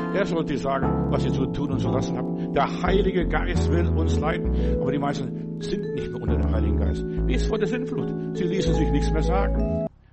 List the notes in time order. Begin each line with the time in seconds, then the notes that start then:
Already playing: F3 B3 C#4 E4 F4 A4
0.82 C#2 E3 B3 C#4 E4 A4
0.88 F3
1.51 A1
1.72 A1
1.84 F3 B3 C#4 E4 G4
2.86 G1 F3 A#3 C4 D4 A4
3.21 F1
3.54 E2 E3 A3 B3 D4 F#4
3.58 G#4
4.09 E3 A3 B3 D4 E4 A4
4.23 B1
4.44 B1
4.57 E3 A3 B3 D4 G#4 B4
4.66 A4
5.61 G#4
5.83 A4
5.98 F#4
6.27 D2 E3 A3 C#4 D4 F#4
6.53 E4
6.66 G#4
6.86 F#4
6.95 A1
7.17 A1
7.34 G#4
7.56 A4
7.89 G#4
7.97 E3 A3 C#4 D4 F#4
8.01 F#4
8.35 A4
8.56 B4
8.64 A1 E3 A3 B3 C#4 F#4
8.69 A4
8.74 G#5
9.02 G#4
9.24 B4
9.38 C#5
9.55 E3 A3 B3 C#4 G#4
9.60 E5
9.69 E2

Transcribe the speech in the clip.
Er soll dir sagen, was ihr zu tun und zu lassen habt. Der Heilige Geist will uns leiten, aber die meisten sind nicht mehr unter dem Heiligen Geist. Wie ist vor der Sinnflut? Sie ließen sich nichts mehr sagen.